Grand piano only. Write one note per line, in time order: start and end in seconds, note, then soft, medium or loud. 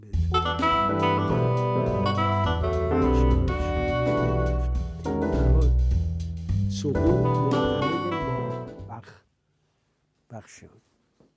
0.88 1.26 E3 medium
0.88 1.27 A3 medium
0.88 1.27 D4 medium
0.88 1.27 G4 medium
0.88 1.27 B4 medium
1.30 1.45 F#3 medium
1.30 1.45 B3 soft
1.30 1.45 E4 medium
1.30 1.45 A4 medium
1.30 1.45 C5 medium
1.75 2.13 B2 soft
1.75 2.13 F#3 medium
1.75 2.13 E4 medium
1.75 2.13 A4 medium
1.75 2.14 C5 medium
2.91 3.29 D3 medium
2.91 3.29 G3 medium
2.91 3.29 C4 medium
2.91 3.29 F#4 medium
2.91 3.29 A4 medium
4.06 4.44 E3 medium
4.06 4.44 G3 soft
4.06 4.44 A3 soft
4.06 4.44 D4 soft
4.06 4.44 B4 medium
5.05 5.20 D#3 soft
5.05 5.20 G#3 soft
5.05 5.20 C#4 medium
5.05 5.20 F#4 medium
5.05 5.20 A#4 medium
5.22 5.47 E3 medium
5.22 5.47 A3 soft
5.22 5.47 D4 soft
5.22 5.47 G4 soft
5.22 5.47 B4 medium
6.94 7.33 E3 medium
6.94 7.33 A3 medium
6.94 7.33 D4 medium
6.94 7.33 G4 soft
6.94 7.33 B4 medium
7.52 7.90 D3 medium
7.52 7.90 G3 medium
7.52 7.90 C4 medium
7.52 7.90 F#4 medium
7.52 7.90 A4 medium
8.38 8.65 F#3 medium
8.38 8.65 B3 medium
8.38 8.65 E4 medium
8.38 8.65 A4 medium
8.38 8.66 C5 medium
8.67 9.05 E3 medium
8.67 9.05 A3 soft
8.67 9.05 D4 soft
8.67 9.06 G4 soft
8.67 9.06 B4 medium